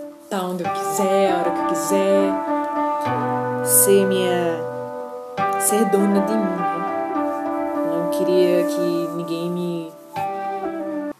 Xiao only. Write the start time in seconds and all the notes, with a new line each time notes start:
0.67 G5
0.97 A5
1.02 G5
1.26 E5
1.42 D5
1.58 D5
1.88 D5
2.21 E5
2.50 D5
2.73 E5
2.81 D5
3.09 B4
3.16 A4
3.23 B4
5.40 G5
5.69 G5
5.99 E5
6.12 D5
6.28 E5
6.58 G5
6.87 E5
7.15 D5
7.45 E5
7.76 D5
10.13 A5
10.20 G5
10.63 E5
10.80 D5